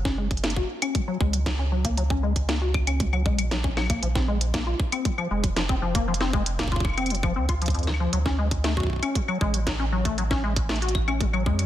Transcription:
Already playing: F#1
0.05 C#4, kick, snare
0.18 G#3
0.31 kick, closed hi-hat
0.37 closed hi-hat
0.44 A#3, snare, closed hi-hat
0.50 closed hi-hat
0.56 F#4, kick
0.82 C#4, closed hi-hat, claves
0.95 F#3, kick, closed hi-hat
1.08 F#3
1.21 C#2 G#3, kick
1.33 F#3, closed hi-hat
1.46 F#3, kick, snare, closed hi-hat
1.59 C#4
1.72 F#3
1.85 A#3, kick, closed hi-hat
1.97 F#3, closed hi-hat
2.10 C#4, kick
2.23 G#3
2.36 kick, closed hi-hat
2.49 A#3, snare, closed hi-hat
2.62 F#4
2.74 kick, claves
2.87 C#4, closed hi-hat, claves
3.00 F#3, kick, closed hi-hat
3.13 F#3, claves
3.26 A#1 G#3, kick
3.38 F#3, closed hi-hat, claves
3.51 F#3, snare, closed hi-hat
3.64 C#4, kick
3.77 F#3, snare, claves
3.81 claves
3.85 claves
3.90 A#3, kick, closed hi-hat, claves
3.94 claves
3.98 claves
4.03 A#1 F3, closed hi-hat
4.15 C4, kick, snare
4.28 G#3
4.41 closed hi-hat
4.54 A#3, kick, snare, closed hi-hat
4.67 F4
4.80 kick
4.92 C4, closed hi-hat, claves
5.05 F3, kick, closed hi-hat
5.18 F3, claves
5.31 F1 G#3
5.44 F3, kick, closed hi-hat
5.56 F3, snare, closed hi-hat
5.69 C4, kick
5.82 F3
5.95 A#3, kick, closed hi-hat
6.08 F3
6.14 closed hi-hat
6.21 C4, snare
6.33 G#3, kick
6.46 closed hi-hat
6.59 A#3, kick, snare, closed hi-hat
6.63 kick
6.68 kick
6.72 F4, kick
6.76 kick
6.80 kick
6.85 kick, claves
6.89 claves
6.93 claves
6.98 C4, closed hi-hat, claves
7.02 claves
7.06 closed hi-hat, claves
7.10 F3, closed hi-hat
7.15 closed hi-hat
7.23 F3, kick, claves
7.36 D2 C4
7.49 F4, kick, closed hi-hat, claves
7.62 F3, closed hi-hat
7.66 kick, closed hi-hat
7.70 closed hi-hat
7.74 F2, closed hi-hat
7.79 closed hi-hat
7.83 closed hi-hat
7.87 G#3, snare, claves
7.94 claves
8.00 F3
8.13 D2 F#3, closed hi-hat
8.26 C#4, kick, snare
8.39 G#3
8.51 kick, closed hi-hat
8.64 A3, snare, closed hi-hat
8.77 F#4, kick
8.80 kick
8.83 kick
8.87 kick
8.90 kick
8.93 kick
8.96 kick
8.99 C#4, kick, closed hi-hat, claves
9.15 F#3, kick, closed hi-hat
9.28 F#3, claves
9.41 A1 G#3, kick
9.54 F#3, closed hi-hat
9.67 F#3, kick, snare, closed hi-hat
9.80 C#4
9.92 F#3
10.05 A3, kick, closed hi-hat
10.18 F#3, closed hi-hat
10.31 C#4, kick, snare
10.44 G#3
10.56 kick, closed hi-hat
10.69 A3, snare, closed hi-hat
10.76 closed hi-hat
10.82 F#4, closed hi-hat
10.88 closed hi-hat
10.95 kick, claves
11.08 C#4, claves
11.21 F#3, kick, closed hi-hat
11.33 F#3, claves
11.46 F#2 G#3, kick
11.59 F#3, closed hi-hat, claves

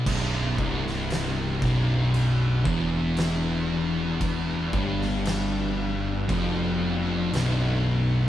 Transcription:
0.06 B0 B1 B3 D4 F#4, kick, crash
0.58 C1 C2, kick
0.87 snare
1.10 snare, crash
1.62 B0 B1, kick, snare
2.14 crash
2.65 E1 E2, kick
3.17 snare, crash
4.21 kick, crash
4.73 G1 G2, kick
5.02 snare
5.25 snare, crash
6.29 F1 F2, kick, crash
7.33 B0 B1, snare, crash

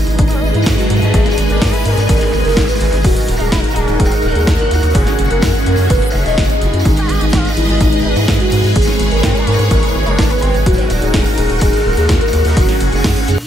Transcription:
Already playing: G#3 E4 G#4 B4 D#5
0.07 G#1, closed hi-hat
0.19 G#1 D#4, kick, closed hi-hat
0.31 closed hi-hat
0.42 G#1
0.54 G#2 E4, closed hi-hat
0.66 G#2, kick, snare, closed hi-hat
0.78 F#4, closed hi-hat
0.90 G#2, closed hi-hat
1.02 G#2, closed hi-hat
1.14 G#1 G#4, kick, closed hi-hat
1.26 snare, closed hi-hat
1.38 G#1, closed hi-hat
1.50 G#1 A#4, closed hi-hat
1.61 G#2, kick, snare, closed hi-hat
1.74 closed hi-hat
1.85 G#2 A#4, closed hi-hat
1.97 G#2, closed hi-hat
2.09 G#1 A#4, kick, closed hi-hat
2.21 closed hi-hat
2.33 G#1
2.45 F#1 A#4, closed hi-hat
2.57 G#1, kick, snare, closed hi-hat
2.69 B4, closed hi-hat
2.81 G#1, closed hi-hat
2.92 G#1, closed hi-hat
3.04 D#1 D#4 F#4 A#4, kick, closed hi-hat
3.16 closed hi-hat
3.28 D#1, closed hi-hat
3.40 D#1 G#4, closed hi-hat
3.52 D#1, kick, snare, closed hi-hat
3.64 closed hi-hat
3.76 D#1 G#4, closed hi-hat
3.88 D#1, closed hi-hat
4.00 D#1 G#4, kick, closed hi-hat
4.12 closed hi-hat
4.23 D#1
4.35 D#2 G#4, closed hi-hat
4.47 D#2, kick, snare, closed hi-hat
4.59 A#4, closed hi-hat
4.71 D#2, closed hi-hat
4.83 D#2, closed hi-hat
4.95 F#1 C#4 G#4, kick, closed hi-hat
5.07 snare, closed hi-hat
5.19 F#1, closed hi-hat
5.30 F#1 A#4, closed hi-hat
5.42 F#2, kick, snare, closed hi-hat
5.54 closed hi-hat
5.66 F#2 A#4, closed hi-hat
5.78 F#2, closed hi-hat
5.90 F#1 B4, kick, closed hi-hat
6.02 closed hi-hat
6.14 F#1
6.26 E1 D#5, closed hi-hat
6.38 F#1, kick, snare, closed hi-hat
6.50 D#5, closed hi-hat
6.61 F#1, closed hi-hat
6.73 F#2, closed hi-hat
6.85 G#1 G#3 D#4 B4 D#5, kick, closed hi-hat
6.97 closed hi-hat
7.09 G#1, closed hi-hat
7.21 G#1 D#4, closed hi-hat
7.33 G#1, kick, snare, closed hi-hat
7.45 closed hi-hat
7.57 G#1 E4, closed hi-hat
7.68 G#1, closed hi-hat
7.81 G#1 D#4, kick, closed hi-hat
7.93 closed hi-hat
8.04 G#1
8.16 G#2 E4, closed hi-hat
8.28 G#2, kick, snare, closed hi-hat
8.40 F#4, closed hi-hat
8.52 G#2, closed hi-hat
8.64 G#2, closed hi-hat
8.76 G#1 G#4 C#5, kick, closed hi-hat
8.88 snare, closed hi-hat
8.99 G#1, closed hi-hat
9.11 G#1 A#4, closed hi-hat
9.23 G#2, kick, snare, closed hi-hat
9.35 closed hi-hat
9.47 G#2 A#4, closed hi-hat
9.59 G#2, closed hi-hat
9.71 G#1 A#4, kick, closed hi-hat
9.83 closed hi-hat
9.95 G#1
10.07 F#1 A#4, closed hi-hat
10.19 G#1, kick, snare, closed hi-hat
10.31 B4, closed hi-hat
10.42 G#1, closed hi-hat
10.54 G#1, closed hi-hat
10.66 D#1 D#4 F#4 A#4, kick, closed hi-hat
10.78 closed hi-hat
10.90 D#1, closed hi-hat
11.02 D#1 G#4, closed hi-hat
11.14 D#1, kick, snare, closed hi-hat
11.26 closed hi-hat
11.38 D#1 G#4, closed hi-hat
11.50 D#1, closed hi-hat
11.61 D#1 G#4, kick, closed hi-hat
11.73 closed hi-hat
11.85 D#1
11.97 D#2 G#4, closed hi-hat
12.09 D#2, kick, snare, closed hi-hat
12.21 A#4, closed hi-hat
12.33 D#2, closed hi-hat
12.45 D#2, closed hi-hat
12.57 F#1 C#4 F#4 G#4, kick, closed hi-hat
12.69 snare, closed hi-hat
12.81 F#1, closed hi-hat
12.92 F#1 G#4, closed hi-hat
13.04 F#2, kick, snare, closed hi-hat
13.16 closed hi-hat
13.28 F#2 G#4, closed hi-hat

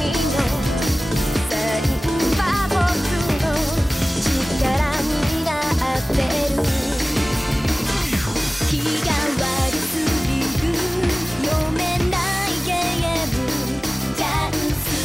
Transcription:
Already playing: B3 E4 G#4 E5
0.04 E1, snare, closed hi-hat, shaker
0.15 cross-stick, open hi-hat, ride
0.29 closed hi-hat, shaker
0.38 E1, kick, snare, closed hi-hat, shaker
0.53 E1, shaker
0.63 closed hi-hat, open hi-hat, ride
0.77 snare, closed hi-hat, shaker
0.86 E1, kick, closed hi-hat, shaker
1.01 closed hi-hat, shaker
1.11 E1, cross-stick, closed hi-hat, open hi-hat, ride
1.26 closed hi-hat, shaker
1.35 kick, snare, closed hi-hat, shaker
1.50 closed hi-hat, shaker
1.60 closed hi-hat, open hi-hat, ride
1.74 closed hi-hat, shaker
1.84 E1, kick, closed hi-hat, shaker
1.98 closed hi-hat, shaker
2.08 cross-stick, snare, closed hi-hat, open hi-hat, ride
2.22 G#1, closed hi-hat, shaker
2.32 kick, snare, closed hi-hat, shaker
2.47 G#1, shaker
2.57 closed hi-hat, open hi-hat, ride
2.71 E2, cross-stick, closed hi-hat, shaker
2.81 kick, closed hi-hat, shaker
2.95 G#1, closed hi-hat, shaker
3.05 cross-stick, closed hi-hat, open hi-hat, ride
3.19 closed hi-hat, shaker
3.29 D2, kick, snare, closed hi-hat, shaker
3.43 E1, snare, closed hi-hat, shaker
3.53 snare, closed hi-hat, open hi-hat, ride
3.67 snare, closed hi-hat, shaker
3.77 G#1, kick, snare, closed hi-hat, shaker
3.92 snare, closed hi-hat, shaker
4.01 kick, snare, closed hi-hat, open hi-hat, ride
4.16 E1, snare, closed hi-hat, shaker
4.25 kick, snare, closed hi-hat, shaker
4.40 snare, closed hi-hat, shaker
4.50 G#1, closed hi-hat, open hi-hat, ride
4.64 E1, snare, closed hi-hat, shaker
4.74 F#1, kick, closed hi-hat
4.99 F#1, cross-stick, closed hi-hat, open hi-hat
5.23 kick, snare, closed hi-hat
5.47 closed hi-hat, open hi-hat
5.71 F#1, kick, closed hi-hat
5.95 cross-stick, snare, closed hi-hat, open hi-hat
6.10 A1
6.19 kick, snare, closed hi-hat
6.34 A1
6.44 closed hi-hat, open hi-hat
6.58 F#2, cross-stick
6.68 kick
6.82 A1
6.92 cross-stick, open hi-hat
7.16 E1, kick, snare
7.31 F#1
7.40 open hi-hat
7.65 F#1, kick
7.79 F#1
7.89 cross-stick, open hi-hat
8.13 F#1, kick, snare
8.27 F#1
8.37 open hi-hat
8.61 kick
8.86 cross-stick, open hi-hat
9.10 kick, snare
9.34 open hi-hat
9.58 kick
9.82 cross-stick, open hi-hat
10.07 kick, snare
10.31 open hi-hat
10.45 cross-stick
10.55 kick
10.79 cross-stick, open hi-hat
11.03 kick, snare
11.28 open hi-hat
11.52 kick
11.76 cross-stick, open hi-hat
12.00 kick, cross-stick, snare
12.24 open hi-hat

